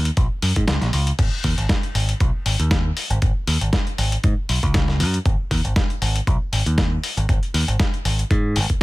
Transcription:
0.05 closed hi-hat
0.17 picked electric bass A#1, kick, closed hi-hat
0.42 picked electric bass F#2, open hi-hat
0.56 picked electric bass G#2, kick, closed hi-hat
0.68 picked electric bass C#2, snare, closed hi-hat
0.81 picked electric bass A#1, snare, closed hi-hat
0.93 picked electric bass C#2, open hi-hat
1.07 closed hi-hat
1.19 picked electric bass G#1, kick, closed hi-hat, crash
1.44 picked electric bass D#2, kick, open hi-hat
1.58 picked electric bass G#1, closed hi-hat
1.69 kick, snare, closed hi-hat
1.83 closed hi-hat
1.95 picked electric bass G#1, open hi-hat
2.09 closed hi-hat
2.20 picked electric bass B1, kick, closed hi-hat
2.46 picked electric bass G#1, open hi-hat
2.60 picked electric bass D#2, closed hi-hat
2.71 kick, snare, closed hi-hat
2.97 open hi-hat
3.10 picked electric bass G#1, closed hi-hat
3.22 picked electric bass G#1, kick, closed hi-hat
3.47 picked electric bass D#2, open hi-hat
3.61 picked electric bass G#1, closed hi-hat
3.73 kick, snare, closed hi-hat
3.87 closed hi-hat
3.98 picked electric bass G#1, open hi-hat
4.12 closed hi-hat
4.24 picked electric bass G#2, kick, closed hi-hat
4.49 picked electric bass B1, open hi-hat
4.63 picked electric bass C#2, kick, closed hi-hat
4.74 kick, snare, closed hi-hat
4.88 snare
5.00 picked electric bass F#2, open hi-hat
5.14 closed hi-hat
5.25 picked electric bass G#1, kick, closed hi-hat
5.51 picked electric bass D#2, kick, open hi-hat
5.64 picked electric bass G#1, closed hi-hat
5.76 kick, snare, closed hi-hat
5.90 closed hi-hat
6.02 picked electric bass G#1, open hi-hat
6.16 closed hi-hat
6.27 picked electric bass B1, kick, closed hi-hat
6.53 picked electric bass G#1, open hi-hat
6.66 picked electric bass D#2, closed hi-hat
6.78 kick, snare, closed hi-hat
7.04 open hi-hat
7.17 picked electric bass G#1, closed hi-hat
7.29 picked electric bass G#1, kick, closed hi-hat
7.43 closed hi-hat
7.54 picked electric bass D#2, open hi-hat
7.68 picked electric bass G#1, closed hi-hat
7.80 kick, snare, closed hi-hat
7.94 closed hi-hat
8.05 picked electric bass G#1, open hi-hat
8.19 closed hi-hat
8.31 picked electric bass G#2, kick, closed hi-hat
8.56 picked electric bass G#1, open hi-hat
8.70 kick, closed hi-hat

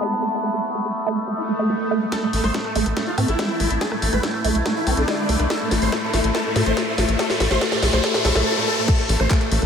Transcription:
Already playing: synth drone A3 B3
0.01 synth arpeggio sound G#3
0.22 synth arpeggio sound A3
0.43 synth arpeggio sound A3
0.54 synth arpeggio sound A3
0.75 synth arpeggio sound A3
0.85 synth arpeggio sound A3
1.06 synth arpeggio sound A3
1.28 synth arpeggio sound A3, swell
1.38 synth arpeggio sound E4
1.49 synth arpeggio sound A3
1.59 synth arpeggio sound A3
1.70 synth arpeggio sound A3
1.91 synth arpeggio sound A3
2.02 synth arpeggio sound G#3
2.12 synth arpeggio sound A3, synth drone A3 E4, supersaw synth A4, kick, cross-stick, snare, closed hi-hat, riser
2.23 synth arpeggio sound A3, supersaw synth A3
2.33 analog synth bass A1, supersaw synth A3, open hi-hat
2.44 analog synth bass A1, synth arpeggio sound A3, supersaw synth C5, cross-stick, open hi-hat
2.54 synth arpeggio sound A3, supersaw synth A3, kick, snare, closed hi-hat
2.65 supersaw synth A3, cross-stick
2.75 analog synth bass A1, synth arpeggio sound A3, supersaw synth A3, open hi-hat
2.86 analog synth bass A1, cross-stick, closed hi-hat
2.97 synth arpeggio sound A3, supersaw synth A3, kick, snare, closed hi-hat
3.07 synth arpeggio sound E4, supersaw synth F4
3.18 analog synth bass A2, supersaw synth A3, synth arpeggio sound C4, cross-stick, open hi-hat
3.28 analog synth bass A1, supersaw synth E4, synth arpeggio sound A4, closed hi-hat
3.39 synth arpeggio sound G#3, kick, cross-stick, snare, closed hi-hat
3.60 analog synth bass A1, synth arpeggio sound A3, cross-stick, open hi-hat
3.71 analog synth bass A1, closed hi-hat
3.81 synth arpeggio sound A3, supersaw synth G#4, kick, snare, closed hi-hat
3.92 synth arpeggio sound A3, supersaw synth A3, cross-stick
4.02 analog synth bass A1, supersaw synth A3, open hi-hat
4.13 analog synth bass A1, synth arpeggio sound A3, supersaw synth B4, cross-stick, closed hi-hat
4.23 synth arpeggio sound A3, supersaw synth A3, kick, snare, closed hi-hat
4.34 supersaw synth A3, cross-stick
4.44 analog synth bass B1, synth arpeggio sound A3, supersaw synth A3, open hi-hat
4.55 analog synth bass B1, closed hi-hat
4.66 synth arpeggio sound A3, supersaw synth A3, kick, cross-stick, snare, closed hi-hat
4.76 synth arpeggio sound E4, supersaw synth E4
4.87 analog synth bass B1, supersaw synth A3, synth arpeggio sound C4, cross-stick, open hi-hat
4.97 analog synth bass B1, supersaw synth D4, synth arpeggio sound A4, closed hi-hat
5.08 synth arpeggio sound G#3, kick, cross-stick, snare, closed hi-hat
5.29 analog synth bass C2, synth arpeggio sound A3, open hi-hat
5.40 analog synth bass C2, cross-stick, closed hi-hat
5.50 synth arpeggio sound A3, supersaw synth A4, kick, snare, closed hi-hat
5.61 synth arpeggio sound A3, supersaw synth A3
5.71 analog synth bass A1, supersaw synth A3, snare, open hi-hat
5.82 analog synth bass A1, synth arpeggio sound A3, supersaw synth C5, open hi-hat
5.92 supersaw synth A3, synth arpeggio sound A3, kick, snare, closed hi-hat
6.03 supersaw synth A3
6.14 analog synth bass A1, synth arpeggio sound A3, supersaw synth A3, snare, open hi-hat
6.24 analog synth bass A1, closed hi-hat
6.35 synth arpeggio sound A3, supersaw synth A4, kick, snare, closed hi-hat
6.45 synth arpeggio sound A3, supersaw synth A3
6.56 analog synth bass A2, supersaw synth A3, snare, open hi-hat
6.66 analog synth bass A1, synth arpeggio sound A3, supersaw synth C5, closed hi-hat
6.77 synth arpeggio sound A3, supersaw synth A3, kick, snare, closed hi-hat
6.87 supersaw synth A3
6.98 analog synth bass A1, synth arpeggio sound A3, supersaw synth A3, snare, open hi-hat
7.09 analog synth bass A1, closed hi-hat
7.19 synth arpeggio sound A3, supersaw synth A4, kick, snare, closed hi-hat
7.30 synth arpeggio sound A3, supersaw synth A3, snare
7.40 analog synth bass A1, supersaw synth A3, snare, open hi-hat
7.51 analog synth bass A1, synth arpeggio sound A3, supersaw synth C5, snare, closed hi-hat
7.61 synth arpeggio sound A3, supersaw synth A4, kick, snare, closed hi-hat
7.72 synth arpeggio sound A3, supersaw synth A3, snare, closed hi-hat
7.83 analog synth bass B1, supersaw synth A3, snare, open hi-hat
7.93 analog synth bass B1, synth arpeggio sound A3, supersaw synth C5, snare, closed hi-hat
8.04 synth arpeggio sound A3, supersaw synth A4, kick, snare, closed hi-hat
8.14 synth arpeggio sound A3, supersaw synth A3, snare
8.25 analog synth bass B1, synth arpeggio sound A3, supersaw synth A4, snare, open hi-hat
8.35 analog synth bass B1, synth arpeggio sound A3, supersaw synth A3, snare, closed hi-hat
8.46 supersaw synth A4
8.57 supersaw synth A3
8.67 supersaw synth A4
8.78 supersaw synth A3
8.88 synth arpeggio sound A3, synth drone A3 E4, supersaw synth A4, kick, cross-stick, closed hi-hat, crash
8.99 synth arpeggio sound A3, supersaw synth A3, closed hi-hat
9.09 analog synth bass A1, supersaw synth A3, open hi-hat
9.20 analog synth bass A1, synth arpeggio sound A3, supersaw synth C5, cross-stick, closed hi-hat
9.30 synth arpeggio sound A3, supersaw synth A3, kick, clap, closed hi-hat
9.41 supersaw synth A3, cross-stick, closed hi-hat
9.52 analog synth bass A1, synth arpeggio sound A3, supersaw synth A3, open hi-hat
9.62 analog synth bass A1, cross-stick, closed hi-hat

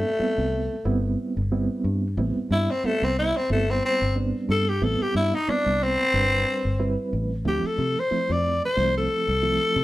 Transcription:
Already playing: tenor saxophone A3
0.19 reed electric piano G3 B3 C4 E4, muted fingered electric bass stroke
0.38 fingered electric bass C2
0.85 fingered electric bass G1, reed electric piano G3 B3 C4 E4
1.37 fingered electric bass G1
1.52 reed electric piano G3 B3 C4 E4
1.84 fingered electric bass G2
2.17 fingered electric bass A1, reed electric piano G3 B3 C4 E4
2.36 muted fingered electric bass stroke
2.50 fingered electric bass G2, tenor saxophone E4
2.71 tenor saxophone C4
2.84 reed electric piano G3 B3 C4 E4, tenor saxophone A3, muted fingered electric bass stroke
3.02 fingered electric bass C2, tenor saxophone C4
3.19 tenor saxophone E4
3.37 tenor saxophone C4
3.50 fingered electric bass G1, reed electric piano G3 B3 C4 E4, tenor saxophone A3
3.70 tenor saxophone C4
3.85 tenor saxophone C4
4.02 fingered electric bass G1
4.16 reed electric piano G3 B3 C4 D4
4.49 fingered electric bass G2, tenor saxophone A4
4.69 tenor saxophone G4
4.82 fingered electric bass A1, reed electric piano G3 B3 C4 E4, tenor saxophone A4
5.00 tenor saxophone G4, muted fingered electric bass stroke
5.15 fingered electric bass G2, tenor saxophone E4
5.35 tenor saxophone D#4
5.48 reed electric piano G3 B3 C4 E4, tenor saxophone D4, muted fingered electric bass stroke
5.66 fingered electric bass C2
5.83 tenor saxophone C4
6.14 fingered electric bass G1, reed electric piano G3 C4 D4 B4
6.65 fingered electric bass G1
6.80 reed electric piano G3 C4 E4 B4
7.13 fingered electric bass A1
7.45 fingered electric bass D2, reed electric piano F3 A3 C4 E4, tenor saxophone G4
7.64 tenor saxophone A4, muted fingered electric bass stroke
7.78 fingered electric bass C3
8.00 tenor saxophone C5
8.11 reed electric piano F3 A3 C4 E4, muted fingered electric bass stroke
8.30 fingered electric bass F2, tenor saxophone D5
8.65 tenor saxophone C5
8.77 fingered electric bass C2, reed electric piano F3 A3 C4 E4
8.97 tenor saxophone A4
9.28 fingered electric bass C2
9.43 reed electric piano F3 A3 C4 E4
9.76 fingered electric bass C3

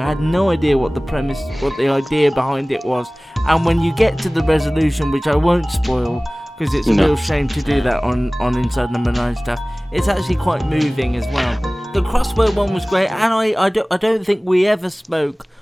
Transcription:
Already playing: ambient pad A#4
0.03 808-style bass D#1, grand piano D#3 A#3 G4 A#4, ambient pad D#3 D#4 G4, synth bell C6
0.26 808-style bass G1, synth bell A#5
0.36 808-style bass D#2
0.47 synth bell G#5
0.67 808-style bass D#1, synth bell G5
0.76 grand piano D#3 A#3 G4 A#4
0.88 808-style bass D#2
0.98 808-style bass D#1
1.09 808-style bass D1, synth bell F5
1.30 synth bell D#5
1.40 808-style bass D#2
1.50 808-style bass D#1
1.71 synth bell C6
1.91 synth bell A#5
2.12 synth bell G#5
2.33 synth bell G5
2.74 synth bell F5
2.95 synth bell A#5
3.36 808-style bass C2, synth bell C6, kick, closed hi-hat, crash
3.57 808-style bass C3, synth bell A#5, closed hi-hat
3.64 808-style bass G2, kick, closed hi-hat
3.71 closed hi-hat
3.78 synth bell G#5
3.88 808-style bass C3
3.98 808-style bass C3, synth bell G5, kick, closed hi-hat
4.19 snare, clap, closed hi-hat
4.40 808-style bass C2, synth bell F5, kick
4.60 synth bell D#5, closed hi-hat
4.81 808-style bass A#1, closed hi-hat
5.02 synth bell C6, closed hi-hat
5.22 synth bell A#5, closed hi-hat
5.33 808-style bass A#1, kick
5.43 synth bell G#5
5.64 synth bell G5, closed hi-hat
5.74 808-style bass A#1, kick
5.84 snare, clap, closed hi-hat
6.05 808-style bass F3, synth bell F5, closed hi-hat
6.16 808-style bass A#1
6.26 synth bell A#5, closed hi-hat
6.46 closed hi-hat
6.67 808-style bass D#1, synth bell C6, kick, closed hi-hat
6.88 808-style bass G1, synth bell A#5, closed hi-hat
6.95 808-style bass D#2, kick, closed hi-hat
7.02 closed hi-hat
7.09 synth bell G#5
7.29 808-style bass D#1, synth bell G5, kick, closed hi-hat
7.50 808-style bass D#2, snare, clap, closed hi-hat
7.60 808-style bass D#1
7.71 808-style bass D1, synth bell F5, kick
7.91 synth bell D#5, closed hi-hat
8.02 808-style bass D#2
8.12 808-style bass F1, closed hi-hat
8.33 synth bell C6, closed hi-hat
8.53 synth bell A#5, closed hi-hat
8.64 808-style bass G#1, kick
8.74 synth bell G#5
8.94 synth bell G5, closed hi-hat
9.05 808-style bass F1, kick
9.15 snare, clap, closed hi-hat
9.36 synth bell F5, closed hi-hat
9.56 synth bell A#5, closed hi-hat
9.67 808-style bass D#1
9.77 closed hi-hat
9.83 808-style bass F1
9.97 808-style bass C2, grand piano D#3 C4 G4 C5, synth bell C6, kick, closed hi-hat
10.19 808-style bass C3, synth bell A#5, closed hi-hat
10.26 808-style bass G2, kick, closed hi-hat
10.33 closed hi-hat
10.39 synth bell G#5
10.50 808-style bass C3
10.60 808-style bass C3, synth bell G5, kick, closed hi-hat
10.69 grand piano D#3 C4 G4 C5
10.81 snare, clap, closed hi-hat
11.02 808-style bass C2, synth bell F5, kick
11.22 synth bell D#5, closed hi-hat
11.43 808-style bass A#1, closed hi-hat
11.62 grand piano D3 A#3 F4 A#4, synth bell C6, closed hi-hat
11.84 synth bell A#5, closed hi-hat
11.93 808-style bass A#1, grand piano D3 A#3 F4 G4, kick
12.05 synth bell G#5
12.26 synth bell G5, closed hi-hat
12.35 808-style bass A#1, grand piano D3 A#3 F4 A#4, kick
12.46 snare, clap, closed hi-hat
12.67 808-style bass F3, synth bell F5, closed hi-hat
12.78 808-style bass A#1
12.88 synth bell A#5, closed hi-hat
13.07 grand piano D3 A#3 F4 A#4, closed hi-hat

